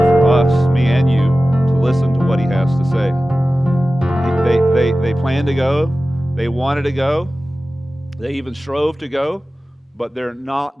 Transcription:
0, 0, Header, 1, 2, 480
1, 0, Start_track
1, 0, Key_signature, -1, "major"
1, 0, Tempo, 1312910
1, 429, Tempo, 1376147
1, 909, Tempo, 1438849
1, 1392, Time_signature, 6, 3, 24, 8
1, 2349, Tempo, 1415094
1, 3647, End_track
2, 0, Start_track
2, 0, Title_t, "Harp"
2, 0, Program_c, 0, 46
2, 0, Note_on_c, 0, 29, 75
2, 0, Note_on_c, 0, 41, 75
2, 0, Note_on_c, 0, 60, 57
2, 0, Note_on_c, 0, 69, 77
2, 0, Note_on_c, 0, 72, 76
2, 0, Note_on_c, 0, 77, 92
2, 77, Note_on_c, 0, 48, 59
2, 192, Note_on_c, 0, 53, 58
2, 313, Note_on_c, 0, 57, 52
2, 428, Note_off_c, 0, 60, 0
2, 432, Note_on_c, 0, 60, 65
2, 547, Note_off_c, 0, 57, 0
2, 551, Note_on_c, 0, 57, 54
2, 667, Note_off_c, 0, 60, 0
2, 672, Note_on_c, 0, 60, 60
2, 783, Note_off_c, 0, 53, 0
2, 787, Note_on_c, 0, 53, 59
2, 903, Note_off_c, 0, 48, 0
2, 907, Note_on_c, 0, 48, 58
2, 1026, Note_off_c, 0, 53, 0
2, 1030, Note_on_c, 0, 53, 56
2, 1154, Note_off_c, 0, 48, 0
2, 1158, Note_on_c, 0, 48, 53
2, 1274, Note_off_c, 0, 53, 0
2, 1278, Note_on_c, 0, 53, 56
2, 1317, Note_off_c, 0, 29, 0
2, 1320, Note_off_c, 0, 77, 0
2, 1321, Note_off_c, 0, 41, 0
2, 1323, Note_off_c, 0, 72, 0
2, 1325, Note_off_c, 0, 69, 0
2, 1396, Note_on_c, 0, 41, 74
2, 1412, Note_off_c, 0, 48, 0
2, 1422, Note_on_c, 0, 48, 68
2, 1441, Note_off_c, 0, 57, 0
2, 1445, Note_on_c, 0, 57, 65
2, 1468, Note_off_c, 0, 60, 0
2, 1472, Note_on_c, 0, 60, 59
2, 1494, Note_on_c, 0, 65, 61
2, 1517, Note_on_c, 0, 69, 64
2, 2583, Note_off_c, 0, 53, 0
2, 3031, Note_off_c, 0, 41, 0
2, 3057, Note_off_c, 0, 48, 0
2, 3081, Note_off_c, 0, 57, 0
2, 3108, Note_off_c, 0, 60, 0
2, 3131, Note_off_c, 0, 65, 0
2, 3154, Note_off_c, 0, 69, 0
2, 3647, End_track
0, 0, End_of_file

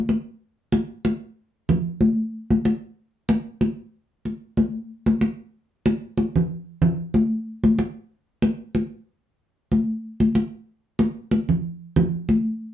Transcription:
0, 0, Header, 1, 2, 480
1, 0, Start_track
1, 0, Tempo, 642398
1, 63, Time_signature, 4, 2, 24, 8
1, 9516, End_track
2, 0, Start_track
2, 0, Title_t, "Drums"
2, 67, Note_on_c, 9, 62, 51
2, 141, Note_off_c, 9, 62, 0
2, 541, Note_on_c, 9, 63, 66
2, 615, Note_off_c, 9, 63, 0
2, 783, Note_on_c, 9, 62, 55
2, 857, Note_off_c, 9, 62, 0
2, 1262, Note_on_c, 9, 62, 32
2, 1262, Note_on_c, 9, 64, 72
2, 1337, Note_off_c, 9, 62, 0
2, 1337, Note_off_c, 9, 64, 0
2, 1499, Note_on_c, 9, 63, 67
2, 1574, Note_off_c, 9, 63, 0
2, 1872, Note_on_c, 9, 63, 78
2, 1946, Note_off_c, 9, 63, 0
2, 1982, Note_on_c, 9, 62, 56
2, 2057, Note_off_c, 9, 62, 0
2, 2457, Note_on_c, 9, 63, 75
2, 2532, Note_off_c, 9, 63, 0
2, 2697, Note_on_c, 9, 62, 56
2, 2772, Note_off_c, 9, 62, 0
2, 3178, Note_on_c, 9, 62, 36
2, 3253, Note_off_c, 9, 62, 0
2, 3417, Note_on_c, 9, 63, 73
2, 3491, Note_off_c, 9, 63, 0
2, 3783, Note_on_c, 9, 63, 77
2, 3858, Note_off_c, 9, 63, 0
2, 3895, Note_on_c, 9, 62, 56
2, 3970, Note_off_c, 9, 62, 0
2, 4377, Note_on_c, 9, 63, 69
2, 4451, Note_off_c, 9, 63, 0
2, 4614, Note_on_c, 9, 62, 55
2, 4689, Note_off_c, 9, 62, 0
2, 4749, Note_on_c, 9, 64, 64
2, 4823, Note_off_c, 9, 64, 0
2, 5093, Note_on_c, 9, 64, 82
2, 5168, Note_off_c, 9, 64, 0
2, 5336, Note_on_c, 9, 63, 72
2, 5411, Note_off_c, 9, 63, 0
2, 5705, Note_on_c, 9, 63, 81
2, 5780, Note_off_c, 9, 63, 0
2, 5818, Note_on_c, 9, 62, 55
2, 5893, Note_off_c, 9, 62, 0
2, 6294, Note_on_c, 9, 63, 67
2, 6368, Note_off_c, 9, 63, 0
2, 6536, Note_on_c, 9, 62, 52
2, 6611, Note_off_c, 9, 62, 0
2, 7260, Note_on_c, 9, 63, 69
2, 7334, Note_off_c, 9, 63, 0
2, 7623, Note_on_c, 9, 63, 74
2, 7698, Note_off_c, 9, 63, 0
2, 7735, Note_on_c, 9, 62, 59
2, 7810, Note_off_c, 9, 62, 0
2, 8212, Note_on_c, 9, 63, 70
2, 8287, Note_off_c, 9, 63, 0
2, 8454, Note_on_c, 9, 62, 59
2, 8529, Note_off_c, 9, 62, 0
2, 8584, Note_on_c, 9, 64, 62
2, 8659, Note_off_c, 9, 64, 0
2, 8939, Note_on_c, 9, 62, 37
2, 8939, Note_on_c, 9, 64, 83
2, 9014, Note_off_c, 9, 62, 0
2, 9014, Note_off_c, 9, 64, 0
2, 9181, Note_on_c, 9, 63, 70
2, 9256, Note_off_c, 9, 63, 0
2, 9516, End_track
0, 0, End_of_file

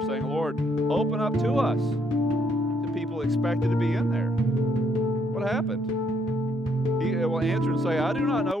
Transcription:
0, 0, Header, 1, 2, 480
1, 0, Start_track
1, 0, Tempo, 758534
1, 854, Time_signature, 4, 2, 24, 8
1, 5387, End_track
2, 0, Start_track
2, 0, Title_t, "Handpan"
2, 0, Program_c, 0, 114
2, 16, Note_on_c, 0, 57, 60
2, 131, Note_on_c, 0, 50, 75
2, 246, Note_off_c, 0, 50, 0
2, 256, Note_off_c, 0, 57, 0
2, 368, Note_on_c, 0, 50, 94
2, 491, Note_on_c, 0, 69, 66
2, 611, Note_on_c, 0, 57, 74
2, 612, Note_off_c, 0, 69, 0
2, 826, Note_off_c, 0, 50, 0
2, 848, Note_on_c, 0, 65, 85
2, 853, Note_off_c, 0, 57, 0
2, 854, Note_on_c, 0, 46, 90
2, 973, Note_off_c, 0, 65, 0
2, 974, Note_on_c, 0, 62, 51
2, 1078, Note_off_c, 0, 46, 0
2, 1214, Note_on_c, 0, 65, 61
2, 1215, Note_off_c, 0, 62, 0
2, 1333, Note_off_c, 0, 65, 0
2, 1335, Note_on_c, 0, 62, 73
2, 1457, Note_off_c, 0, 62, 0
2, 1459, Note_on_c, 0, 64, 70
2, 1575, Note_off_c, 0, 64, 0
2, 1579, Note_on_c, 0, 62, 65
2, 1817, Note_off_c, 0, 62, 0
2, 1817, Note_on_c, 0, 64, 61
2, 2049, Note_on_c, 0, 46, 80
2, 2049, Note_on_c, 0, 62, 72
2, 2056, Note_off_c, 0, 64, 0
2, 2165, Note_off_c, 0, 46, 0
2, 2289, Note_on_c, 0, 70, 59
2, 2292, Note_off_c, 0, 62, 0
2, 2294, Note_on_c, 0, 46, 91
2, 2529, Note_on_c, 0, 58, 63
2, 2532, Note_off_c, 0, 70, 0
2, 2749, Note_off_c, 0, 46, 0
2, 2772, Note_off_c, 0, 58, 0
2, 2773, Note_on_c, 0, 48, 89
2, 2773, Note_on_c, 0, 57, 74
2, 2891, Note_on_c, 0, 69, 50
2, 2896, Note_off_c, 0, 57, 0
2, 2998, Note_off_c, 0, 48, 0
2, 3011, Note_on_c, 0, 57, 74
2, 3012, Note_off_c, 0, 69, 0
2, 3135, Note_off_c, 0, 57, 0
2, 3135, Note_on_c, 0, 69, 58
2, 3376, Note_off_c, 0, 69, 0
2, 3497, Note_on_c, 0, 57, 72
2, 3727, Note_on_c, 0, 69, 69
2, 3736, Note_off_c, 0, 57, 0
2, 3851, Note_on_c, 0, 57, 60
2, 3853, Note_off_c, 0, 69, 0
2, 3971, Note_on_c, 0, 48, 72
2, 4087, Note_off_c, 0, 48, 0
2, 4094, Note_off_c, 0, 57, 0
2, 4216, Note_on_c, 0, 48, 89
2, 4337, Note_on_c, 0, 69, 63
2, 4456, Note_off_c, 0, 69, 0
2, 4457, Note_on_c, 0, 57, 68
2, 4671, Note_off_c, 0, 48, 0
2, 4692, Note_on_c, 0, 48, 84
2, 4695, Note_on_c, 0, 64, 81
2, 4697, Note_off_c, 0, 57, 0
2, 4817, Note_off_c, 0, 64, 0
2, 4817, Note_on_c, 0, 62, 55
2, 4918, Note_off_c, 0, 48, 0
2, 5057, Note_off_c, 0, 62, 0
2, 5058, Note_on_c, 0, 64, 62
2, 5176, Note_off_c, 0, 64, 0
2, 5178, Note_on_c, 0, 62, 77
2, 5299, Note_off_c, 0, 62, 0
2, 5301, Note_on_c, 0, 64, 70
2, 5387, Note_off_c, 0, 64, 0
2, 5387, End_track
0, 0, End_of_file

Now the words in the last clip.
saying, Lord, open up to us. The people expected to be in there. What happened? He uh, will answer and say, I do not know